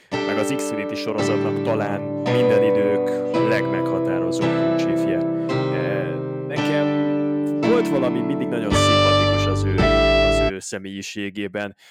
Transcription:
0.11 1.19 G3 medium
0.11 1.18 D4 medium
0.11 1.19 G4 medium
0.11 1.17 A4 medium
1.18 2.25 A2 soft
1.18 2.25 D3 medium
1.18 2.26 G3 soft
1.18 2.26 D4 medium
1.18 2.27 G4 medium
1.18 2.26 A4 medium
2.26 3.34 B2 medium
2.26 3.35 G3 medium
2.26 3.34 B3 medium
2.26 3.34 D4 medium
2.26 3.34 F#4 medium
2.26 3.32 B4 medium
3.34 4.40 C3 soft
3.34 4.41 E3 soft
3.34 4.41 G3 soft
3.34 4.41 C4 medium
3.34 4.42 E4 medium
3.34 4.41 B4 medium
4.41 5.49 C3 medium
4.41 5.49 E3 medium
4.41 5.49 G3 medium
4.41 5.49 C4 medium
4.41 5.49 E4 medium
4.41 5.48 A4 medium
5.49 6.58 C3 soft
5.49 6.56 D#3 medium
5.49 6.56 G3 medium
5.49 6.57 C4 medium
5.49 6.57 G4 medium
5.49 6.57 C5 medium
6.56 7.64 D3 medium
6.56 7.64 G3 medium
6.56 7.63 D4 medium
6.56 7.63 G4 medium
6.56 7.61 A4 medium
7.63 8.72 D3 soft
7.63 8.72 F#3 medium
7.63 8.70 A3 medium
7.63 8.70 D4 medium
7.63 8.71 E4 medium
7.63 8.71 A4 medium
8.70 9.75 G1 medium
8.70 9.79 G3 medium
8.70 9.78 D4 medium
8.70 9.79 G4 medium
8.70 9.77 A4 medium
8.70 9.39 D5 medium
9.78 10.51 A1 medium
9.78 10.51 A2 soft
9.78 10.51 D3 medium
9.78 10.51 G3 medium
9.78 10.51 D4 soft
9.78 10.51 G4 medium
9.78 10.51 A4 medium
9.78 10.47 E5 medium

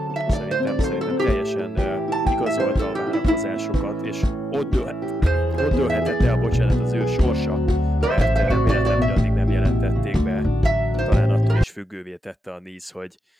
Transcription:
0.00 1.26 D3 medium
0.00 0.77 F#3 medium
0.00 0.58 C4 medium
0.00 0.12 A5 medium
0.10 0.78 A4 medium
0.16 0.30 E5 medium
0.27 1.25 A2 medium
0.27 kick medium
0.33 0.47 D5 medium
0.51 0.64 C5 medium
0.59 1.09 C4 medium
0.67 0.81 D5 medium
0.78 1.26 F#3 medium
0.78 1.78 A4 medium
0.78 kick medium
0.84 0.97 C5 medium
1.01 1.14 A4 medium
1.10 1.26 C4 medium
1.19 1.64 G4 medium
1.26 2.24 A2 medium
1.26 1.58 E4 medium
1.26 kick medium
1.58 2.07 E4 medium
1.77 2.74 E3 medium
1.77 3.23 G4 medium
1.77 kick medium
2.08 2.75 E4 medium
2.12 2.26 A5 medium
2.24 3.22 A2 medium
2.24 2.43 G5 medium
2.24 kick medium
2.46 2.61 E5 medium
2.57 3.23 C#4 medium
2.57 2.76 C5 medium
2.74 3.73 E3 medium
2.74 3.06 E4 medium
2.74 kick medium
2.79 2.94 A4 medium
2.95 3.10 G4 medium
3.06 4.72 E4 medium
3.13 3.27 E4 medium
3.24 4.21 A2 medium
3.24 3.54 C#4 medium
3.24 kick medium
3.28 4.22 E4 loud
3.56 3.73 C#4 medium
3.73 4.70 E3 medium
3.73 4.03 C#4 medium
3.73 kick medium
4.04 4.53 C#4 medium
4.22 5.19 A2 medium
4.22 kick medium
4.54 5.20 C#4 soft
4.71 5.21 E3 medium
4.71 5.20 E4 medium
4.71 kick medium
5.02 5.19 G4 medium
5.22 6.06 E2 medium
5.22 7.19 E3 medium
5.22 6.51 D4 medium
5.22 5.53 G#4 medium
5.22 5.56 C5 loud
5.22 kick medium
5.54 5.72 G#4 medium
5.58 5.89 C5 medium
5.71 6.70 B3 medium
5.71 6.01 G#4 medium
5.71 kick medium
5.90 6.05 E5 medium
6.02 6.70 G#4 medium
6.06 7.49 D5 medium
6.19 6.46 B1 loud
6.19 7.18 B2 medium
6.19 kick medium
6.52 7.10 B1 medium
6.52 7.17 D4 medium
6.70 7.17 B3 medium
6.70 6.99 G#4 medium
6.70 kick medium
7.00 7.17 G#4 medium
7.19 8.03 D2 loud
7.19 8.65 D3 medium
7.19 7.67 F#3 medium
7.19 kick medium
7.23 8.47 C4 medium
7.23 7.50 D4 medium
7.23 7.66 F#4 medium
7.51 7.99 D4 medium
7.68 9.13 F#3 medium
7.68 9.15 F#4 medium
7.68 kick medium
8.01 9.14 D4 medium
8.01 8.18 C5 medium
8.01 8.18 E5 medium
8.18 8.43 A1 loud
8.18 9.14 A2 medium
8.18 8.35 C5 medium
8.18 8.34 E5 loud
8.18 kick medium
8.36 8.50 C5 medium
8.36 8.50 E5 medium
8.49 9.07 A1 medium
8.49 9.14 C4 medium
8.49 8.65 F#4 medium
8.49 8.66 D5 medium
8.66 8.96 C3 medium
8.66 8.83 F#4 medium
8.66 kick medium
8.70 8.84 D5 loud
8.85 8.99 F#4 medium
8.85 9.01 D5 medium
8.96 9.15 B2 medium
9.02 9.96 E5 medium
9.16 10.00 A1 loud
9.16 10.12 A2 medium
9.16 10.13 G4 medium
9.16 kick medium
9.48 10.12 E4 medium
9.64 9.95 B2 medium
9.64 kick medium
9.95 10.13 C#3 medium
10.13 10.40 D2 loud
10.13 11.10 D3 medium
10.13 10.63 F#4 medium
10.13 kick medium
10.44 11.02 A1 medium
10.44 10.93 D4 medium
10.63 11.10 F#3 medium
10.63 11.13 F#4 medium
10.63 10.96 E5 loud
10.63 kick medium
10.94 11.10 D4 medium
10.99 11.45 C5 medium
11.12 11.64 A1 loud
11.12 11.64 A2 medium
11.12 11.61 G4 medium
11.12 kick medium
11.43 11.64 E4 medium
11.50 11.64 C5 medium

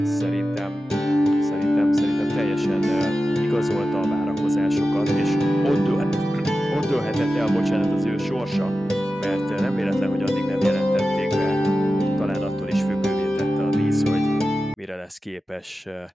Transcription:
0.00 0.20 A2 medium
0.00 0.91 D4 medium
0.20 0.55 B2 medium
0.57 0.91 C3 medium
0.90 3.00 D2 medium
0.90 1.26 D3 soft
0.90 1.61 A3 soft
0.90 1.97 D4 soft
0.90 2.66 G4 medium
1.26 2.29 D3 medium
1.62 2.64 A3 soft
1.98 3.01 F4 loud
2.30 3.34 D3 medium
2.64 2.83 G3 soft
2.83 3.00 A3 soft
3.01 5.05 D2 medium
3.01 5.08 F4 medium
3.36 4.36 D3 medium
3.70 4.02 A3 soft
4.04 5.03 A3 soft
4.37 5.07 D3 medium
4.77 5.08 G4 medium
5.06 7.12 D2 medium
5.06 5.40 E3 medium
5.06 5.75 G3 soft
5.06 7.82 B3 medium
5.06 6.12 G4 medium
5.41 6.44 E3 medium
5.75 7.48 G3 medium
6.13 6.46 G4 medium
6.45 7.17 E3 medium
6.45 6.80 A4 medium
6.83 7.15 G4 medium
7.14 9.22 D2 medium
7.14 8.88 E4 medium
7.48 8.52 G3 medium
7.84 8.18 B3 soft
8.19 9.19 B3 soft
8.52 9.58 G3 medium
8.90 9.21 B4 medium
9.23 11.29 D2 medium
9.23 10.26 B4 medium
9.58 10.60 G3 medium
9.92 11.34 C4 soft
10.28 10.62 B4 loud
10.61 11.27 G3 medium
10.61 10.98 C5 medium
10.99 12.01 A4 loud
11.31 13.37 D2 medium
11.31 13.03 G4 medium
11.65 12.68 G3 medium
12.00 12.34 C4 medium
12.35 13.42 C4 medium
12.71 13.34 G3 medium
13.04 14.05 G4 loud
13.39 14.74 D2 medium
13.73 14.74 A2 medium
14.06 14.40 G4 medium
14.40 14.74 A4 loud

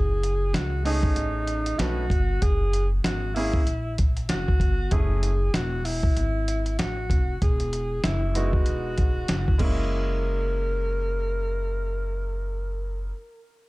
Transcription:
0.00 0.51 F#1 medium
0.00 0.56 G#4 loud
0.23 closed hi-hat medium
0.53 1.13 C#2 medium
0.53 0.85 F#4 medium
0.53 snare loud
0.53 closed hi-hat medium
0.85 1.74 A3 medium
0.85 1.74 C#4 medium
0.85 1.80 D#4 loud
0.85 1.74 D#4 medium
0.85 1.74 G#4 medium
0.85 open hi-hat medium
1.03 kick medium
1.16 1.76 A1 medium
1.16 closed hi-hat medium
1.47 closed hi-hat medium
1.66 closed hi-hat soft
1.78 2.08 B1 medium
1.78 2.02 A3 medium
1.78 2.02 C#4 medium
1.78 2.03 D#4 medium
1.78 2.44 F#4 loud
1.78 2.03 B4 medium
1.78 snare loud
1.78 closed hi-hat medium
2.10 2.40 G1 medium
2.10 kick medium
2.10 closed hi-hat medium
2.42 3.01 F#1 medium
2.42 2.87 G#4 loud
2.42 kick loud
2.42 closed hi-hat medium
2.73 closed hi-hat medium
3.04 3.64 G#1 medium
3.04 3.36 F#4 medium
3.04 snare loud
3.04 closed hi-hat medium
3.34 3.59 A#3 medium
3.34 3.59 C#4 medium
3.34 4.02 E4 medium
3.34 3.60 E4 medium
3.34 3.60 G#4 medium
3.34 open hi-hat soft
3.54 kick medium
3.67 4.26 A#1 medium
3.67 closed hi-hat medium
3.98 kick medium
3.98 closed hi-hat medium
4.17 closed hi-hat soft
4.29 4.59 F#1 medium
4.29 4.93 F#4 medium
4.29 snare loud
4.29 closed hi-hat medium
4.48 kick medium
4.60 4.90 G1 medium
4.60 kick medium
4.60 closed hi-hat medium
4.91 5.51 F#1 loud
4.91 5.30 A3 medium
4.91 5.30 C#4 medium
4.91 5.30 E4 medium
4.91 5.55 G#4 loud
4.91 5.31 G#4 medium
4.91 kick loud
4.91 closed hi-hat medium
5.23 closed hi-hat medium
5.54 6.13 E1 medium
5.54 5.86 F#4 medium
5.54 snare loud
5.54 closed hi-hat medium
5.85 6.78 E4 medium
5.85 open hi-hat medium
6.03 kick medium
6.17 6.76 G#1 medium
6.17 closed hi-hat medium
6.48 closed hi-hat medium
6.66 closed hi-hat soft
6.79 7.08 A1 medium
6.79 7.37 F#4 medium
6.79 snare loud
6.79 closed hi-hat medium
7.10 7.39 F1 medium
7.10 kick medium
7.10 closed hi-hat medium
7.42 8.01 E1 medium
7.42 8.00 G#4 medium
7.42 kick loud
7.42 closed hi-hat medium
7.60 closed hi-hat soft
7.73 closed hi-hat medium
8.04 8.64 F#1 medium
8.04 8.55 E4 medium
8.04 snare loud
8.04 closed hi-hat medium
8.35 9.24 G#3 medium
8.35 9.24 B3 medium
8.35 9.24 D#4 medium
8.35 9.24 F#4 medium
8.35 closed hi-hat medium
8.53 9.60 F#4 medium
8.53 kick medium
8.66 9.26 E1 medium
8.66 closed hi-hat medium
8.98 kick medium
8.98 closed hi-hat medium
9.28 9.58 F#1 medium
9.28 snare loud
9.28 closed hi-hat medium
9.48 kick medium
9.58 13.10 F#1 medium
9.58 13.08 G#3 medium
9.58 13.10 A#3 medium
9.58 13.12 C#4 medium
9.58 13.11 A#4 medium
9.58 kick medium
9.58 crash medium
9.64 13.14 E4 medium

